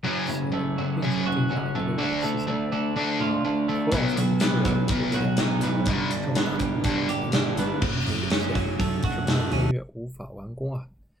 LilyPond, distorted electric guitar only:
\new Staff \with { instrumentName = "Distorted electric guitar" } { \clef bass \time 4/4 \key b \mixolydian \tempo 4 = 123 <fis, cis fis>8 <fis, cis>8 <fis, cis>8 <fis, cis>8 <fis, cis fis>8 <fis, cis>8 <fis, cis>8 <fis, cis>8 | <d a d'>8 <d a>8 <d a>8 <d a>8 <d a d'>8 <d a>8 <d a>8 <d a>8 | <b, fis b>8 <b, fis>8 <b, fis>8 <b, fis>8 <b, fis b>8 <b, fis>8 <b, fis>8 <b, fis>8 | <g, d g>8 <g, d>8 <g, d>8 <g, d>8 <g, d g>8 <g, d>8 <g, d>8 <g, d>8 |
r1 | }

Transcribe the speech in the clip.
且并且定下一个月的期限。马胡老三却苦着脸说：“马老板，这么大的工程，林场里的人手有限，只怕一个月无法完工啊。”